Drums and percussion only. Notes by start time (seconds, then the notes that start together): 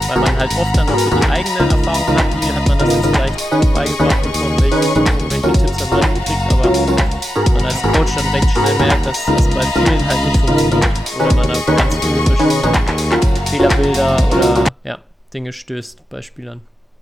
0.02 open hi-hat, tambourine
0.16 tambourine
0.26 kick, clap, closed hi-hat, tambourine
0.40 closed hi-hat, tambourine
0.50 open hi-hat, tambourine
0.64 tambourine
0.74 kick, closed hi-hat, tambourine
0.88 open hi-hat, tambourine
0.98 open hi-hat, tambourine
1.11 closed hi-hat, tambourine
1.22 kick, clap, closed hi-hat, tambourine
1.36 closed hi-hat, tambourine
1.46 open hi-hat, tambourine
1.60 tambourine
1.70 kick, closed hi-hat, tambourine
1.83 closed hi-hat, tambourine
1.94 open hi-hat, tambourine
2.07 tambourine
2.18 kick, clap, closed hi-hat, tambourine
2.31 closed hi-hat, tambourine
2.42 open hi-hat, tambourine
2.56 tambourine
2.66 kick, closed hi-hat, tambourine
2.80 closed hi-hat, tambourine
2.90 open hi-hat, tambourine
3.03 closed hi-hat, tambourine
3.14 kick, clap, closed hi-hat, tambourine
3.27 closed hi-hat, tambourine
3.38 open hi-hat, tambourine
3.52 tambourine
3.62 kick, closed hi-hat, tambourine
3.75 closed hi-hat, tambourine
3.86 open hi-hat, tambourine
4.00 tambourine
4.10 kick, clap, closed hi-hat, tambourine
4.23 closed hi-hat, tambourine
4.34 open hi-hat, tambourine
4.48 tambourine
4.58 kick, closed hi-hat, tambourine
4.72 open hi-hat, tambourine
4.82 open hi-hat, tambourine
4.95 closed hi-hat, tambourine
5.06 kick, clap, closed hi-hat, tambourine
5.19 closed hi-hat, tambourine
5.30 open hi-hat, tambourine
5.43 tambourine
5.54 kick, closed hi-hat, tambourine
5.68 closed hi-hat, tambourine
5.78 open hi-hat, tambourine
5.92 tambourine
6.02 kick, clap, closed hi-hat, tambourine
6.15 closed hi-hat, tambourine
6.26 open hi-hat, tambourine
6.39 tambourine
6.50 kick, closed hi-hat, tambourine
6.63 closed hi-hat, tambourine
6.74 open hi-hat, tambourine
6.87 closed hi-hat, tambourine
6.98 kick, clap, closed hi-hat
7.11 closed hi-hat, tambourine
7.22 open hi-hat, tambourine
7.35 tambourine
7.46 kick, closed hi-hat, tambourine
7.59 closed hi-hat, tambourine
7.70 open hi-hat, tambourine
7.83 tambourine
7.94 kick, clap, closed hi-hat, tambourine
8.07 closed hi-hat, tambourine
8.18 open hi-hat, tambourine
8.32 tambourine
8.42 kick, closed hi-hat, tambourine
8.55 open hi-hat, tambourine
8.66 open hi-hat, tambourine
8.79 closed hi-hat, tambourine
8.90 kick, clap, closed hi-hat, tambourine
9.03 closed hi-hat, tambourine
9.14 open hi-hat, tambourine
9.27 tambourine
9.38 kick, closed hi-hat, tambourine
9.51 closed hi-hat, tambourine
9.62 open hi-hat, tambourine
9.75 tambourine
9.86 kick, clap, closed hi-hat, tambourine
9.99 closed hi-hat, tambourine
10.10 open hi-hat, tambourine
10.23 tambourine
10.34 kick, closed hi-hat, tambourine
10.47 closed hi-hat, tambourine
10.58 open hi-hat, tambourine
10.72 closed hi-hat, tambourine
10.82 kick, clap, closed hi-hat, tambourine
10.95 closed hi-hat, tambourine
11.06 open hi-hat, tambourine
11.20 tambourine
11.30 kick, closed hi-hat, tambourine
11.43 closed hi-hat, tambourine
11.54 open hi-hat, tambourine
11.67 closed hi-hat, tambourine
11.78 kick, clap, closed hi-hat, tambourine
11.91 closed hi-hat, tambourine
12.02 open hi-hat, tambourine
12.15 tambourine
12.26 kick, closed hi-hat, tambourine
12.39 open hi-hat, tambourine
12.50 open hi-hat, tambourine
12.63 closed hi-hat, tambourine
12.74 kick, clap, closed hi-hat, tambourine
12.87 clap, closed hi-hat, tambourine
12.98 open hi-hat, tambourine
13.12 clap, closed hi-hat, tambourine
13.22 kick, closed hi-hat, ride, tambourine
13.35 snare, closed hi-hat, tambourine
13.46 open hi-hat, ride, tambourine
13.60 tambourine
13.70 kick, snare, clap, closed hi-hat, ride, tambourine
13.83 closed hi-hat, tambourine
13.94 open hi-hat, ride, tambourine
14.08 tambourine
14.18 kick, closed hi-hat, ride, tambourine
14.31 snare, closed hi-hat, tambourine
14.42 open hi-hat, ride, tambourine
14.55 snare, closed hi-hat, tambourine
14.66 ride